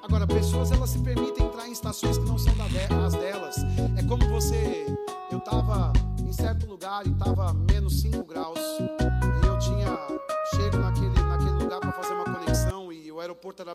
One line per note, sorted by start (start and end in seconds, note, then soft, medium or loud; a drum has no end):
0.09 0.17 E2 medium
0.09 0.29 E2 loud
0.09 0.17 B2 medium
0.09 closed hi-hat medium
0.29 0.72 E2 medium
0.29 0.38 B3 medium
0.29 0.38 E4 medium
0.29 0.43 E4 medium
0.29 0.38 G#4 loud
0.29 0.43 G#4 medium
0.29 0.43 B4 medium
0.29 closed hi-hat medium
0.29 cabasa soft
0.52 0.62 E4 medium
0.52 0.62 G#4 medium
0.52 0.62 B4 medium
0.52 closed hi-hat medium
0.52 cabasa medium
0.74 1.15 B1 medium
0.74 kick loud
0.74 cross-stick loud
0.74 closed hi-hat loud
0.95 1.04 E2 medium
0.95 1.04 B2 medium
0.95 closed hi-hat soft
0.95 cabasa medium
1.16 1.25 B3 medium
1.16 1.25 E4 medium
1.16 1.30 E4 medium
1.16 1.25 G#4 medium
1.16 1.30 G#4 medium
1.16 1.30 B4 medium
1.16 closed hi-hat medium
1.16 cabasa medium
1.39 1.47 E4 medium
1.39 1.49 E4 medium
1.39 1.48 G#4 medium
1.39 1.49 G#4 medium
1.39 1.49 B4 medium
1.39 kick medium
1.39 closed hi-hat medium
1.60 closed hi-hat loud
1.60 cabasa medium
1.83 1.91 E2 medium
1.83 1.91 B2 medium
1.83 closed hi-hat medium
2.03 2.46 A#1 medium
2.03 2.12 B3 medium
2.03 2.16 E4 medium
2.03 2.13 E4 medium
2.03 2.16 G#4 loud
2.03 2.13 G#4 medium
2.03 2.17 B4 loud
2.03 cross-stick medium
2.03 closed hi-hat medium
2.03 cabasa soft
2.26 2.34 E2 medium
2.26 2.34 B2 medium
2.26 closed hi-hat medium
2.26 cabasa medium
2.46 2.89 G#1 medium
2.46 kick loud
2.46 cross-stick loud
2.46 closed hi-hat medium
2.46 long guiro medium
2.70 2.78 E2 medium
2.70 2.78 B2 medium
2.70 closed hi-hat medium
2.70 cabasa medium
2.90 3.13 E2 loud
2.90 2.99 B3 medium
2.90 3.03 E4 medium
2.90 2.99 E4 medium
2.90 3.03 G#4 loud
2.90 2.99 G#4 medium
2.90 3.04 B4 medium
2.90 closed hi-hat medium
2.90 cabasa soft
3.13 3.21 E4 medium
3.13 3.23 E4 medium
3.13 3.23 G#4 medium
3.13 3.21 G#4 medium
3.13 3.22 B4 medium
3.13 closed hi-hat medium
3.33 4.24 F#4 medium
3.33 closed hi-hat medium
3.33 cabasa medium
3.57 3.77 F#1 medium
3.57 3.65 F#2 medium
3.57 3.65 C#3 medium
3.57 closed hi-hat medium
3.77 4.19 A#1 medium
3.77 3.86 A#3 medium
3.77 3.86 C#4 medium
3.77 3.86 F#4 medium
3.77 closed hi-hat medium
3.77 cabasa soft
3.99 4.08 F#2 medium
3.99 4.08 C#3 medium
3.99 closed hi-hat medium
3.99 cabasa medium
4.21 4.63 C#2 medium
4.21 5.07 G#4 loud
4.21 kick loud
4.21 cross-stick loud
4.21 closed hi-hat medium
4.44 4.52 F#2 medium
4.44 4.52 C#3 medium
4.44 closed hi-hat soft
4.44 cabasa medium
4.64 4.73 A#3 medium
4.64 4.73 C#4 medium
4.64 4.73 F#4 medium
4.64 closed hi-hat medium
4.64 cabasa medium
4.87 4.95 F#2 medium
4.87 4.95 C#3 medium
4.87 closed hi-hat medium
5.08 6.34 F#4 medium
5.08 closed hi-hat loud
5.08 cabasa medium
5.30 5.39 B2 medium
5.30 5.39 F#3 medium
5.30 closed hi-hat soft
5.51 5.93 A#1 medium
5.51 5.60 B3 medium
5.51 5.60 D#4 medium
5.51 5.60 F#4 medium
5.51 closed hi-hat medium
5.51 cabasa medium
5.74 5.82 B2 medium
5.74 5.82 F#3 medium
5.74 closed hi-hat medium
5.74 cabasa medium
5.95 6.37 G#1 medium
5.95 kick loud
5.95 cross-stick loud
5.95 closed hi-hat medium
6.18 6.26 B2 medium
6.18 6.26 F#3 medium
6.18 closed hi-hat medium
6.18 cabasa medium
6.38 6.60 E1 loud
6.38 6.47 B3 medium
6.38 6.47 D#4 medium
6.38 6.47 F#4 medium
6.38 closed hi-hat medium
6.38 cabasa medium
6.60 closed hi-hat medium
6.81 closed hi-hat medium
6.81 cabasa medium
7.04 7.25 F#1 medium
7.04 7.13 F#2 medium
7.04 7.13 C#3 medium
7.04 closed hi-hat medium
7.25 7.67 F#1 medium
7.25 7.34 A#3 medium
7.25 7.34 C#4 medium
7.25 7.34 F#4 medium
7.25 closed hi-hat medium
7.25 cabasa soft
7.47 closed hi-hat medium
7.47 cabasa medium
7.69 8.10 C#2 loud
7.69 kick loud
7.69 cross-stick loud
7.69 closed hi-hat loud
7.92 8.00 F#2 medium
7.92 7.99 C#3 medium
7.92 closed hi-hat soft
7.92 cabasa medium
8.12 8.21 A#3 medium
8.12 8.21 C#4 medium
8.12 8.21 F#4 medium
8.12 closed hi-hat medium
8.12 cabasa medium
8.35 8.43 C#4 medium
8.35 8.43 F#4 medium
8.35 closed hi-hat medium
8.56 9.01 D#4 medium
8.56 closed hi-hat loud
8.56 cabasa medium
8.78 8.87 B2 medium
8.78 8.87 F#3 medium
8.78 closed hi-hat medium
8.99 9.41 B1 loud
8.99 9.08 B3 medium
8.99 9.08 D#4 medium
8.99 9.23 F#4 loud
8.99 9.08 F#4 medium
8.99 cross-stick medium
8.99 closed hi-hat medium
8.99 cabasa soft
9.22 9.30 B2 medium
9.22 9.30 F#3 medium
9.22 9.42 B4 loud
9.22 closed hi-hat soft
9.22 cabasa medium
9.43 9.84 A#1 loud
9.43 9.86 D#5 loud
9.43 kick loud
9.43 cross-stick loud
9.43 closed hi-hat loud
9.65 9.74 B2 medium
9.65 9.74 F#3 medium
9.65 closed hi-hat medium
9.65 cabasa medium
9.86 9.95 B3 medium
9.86 9.95 D#4 medium
9.86 9.95 F#4 medium
9.86 10.29 C#5 loud
9.86 closed hi-hat medium
9.86 cabasa medium
10.08 10.17 D#4 medium
10.08 10.17 F#4 medium
10.08 closed hi-hat medium
10.29 10.52 D#5 loud
10.29 closed hi-hat medium
10.29 cabasa medium
10.52 10.73 F#1 medium
10.52 10.60 F#2 medium
10.52 10.60 C#3 medium
10.52 10.72 C#5 medium
10.52 closed hi-hat soft
10.72 11.15 A#1 medium
10.72 10.82 A#3 medium
10.72 10.82 C#4 medium
10.72 10.82 F#4 medium
10.72 11.16 A#4 medium
10.72 closed hi-hat medium
10.72 cabasa soft
10.95 11.04 F#2 medium
10.95 11.04 C#3 medium
10.95 closed hi-hat medium
10.95 cabasa medium
11.16 11.58 C#2 medium
11.16 11.82 G#4 medium
11.16 kick loud
11.16 cross-stick loud
11.16 closed hi-hat loud
11.39 11.47 F#2 medium
11.39 11.47 C#3 medium
11.39 closed hi-hat soft
11.39 cabasa medium
11.60 11.68 A#3 medium
11.60 11.69 C#4 medium
11.60 11.69 F#4 medium
11.60 closed hi-hat medium
11.60 cabasa medium
11.82 11.91 F#2 medium
11.82 11.91 C#3 medium
11.82 12.03 F#4 medium
11.82 closed hi-hat medium
12.03 12.25 G#4 loud
12.03 closed hi-hat loud
12.03 cabasa medium
12.26 12.34 B2 medium
12.26 12.34 F#3 medium
12.26 12.47 F#4 medium
12.26 closed hi-hat soft
12.46 12.71 A#1 loud
12.46 12.55 B3 medium
12.46 12.71 D#4 medium
12.46 12.56 D#4 medium
12.46 12.56 F#4 medium
12.46 cross-stick medium
12.46 closed hi-hat medium
12.46 cabasa medium